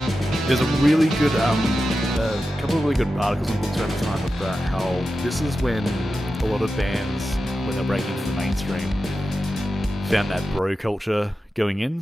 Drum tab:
CC |----------------|x---------------|x---------------|----------------|
HH |----------------|--x-x-x-x-xx----|--x-x-xxx-x-x-x-|x-x-x-x-x-x-x-xx|
SD |oooooooooooooooo|----o-------oooo|-o--o-------o---|----o-------o---|
BD |----------------|o-----o---------|o--o------o-----|o--o---o--------|

CC |----------------|
HH |x-x-x-xxx-x-x-x-|
SD |-o--o-------o---|
BD |o--o------o-----|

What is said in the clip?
there's a really good um a couple of really good articles and books around the time of that how this is when a lot of bands when they're breaking into the mainstream found that bro culture going in.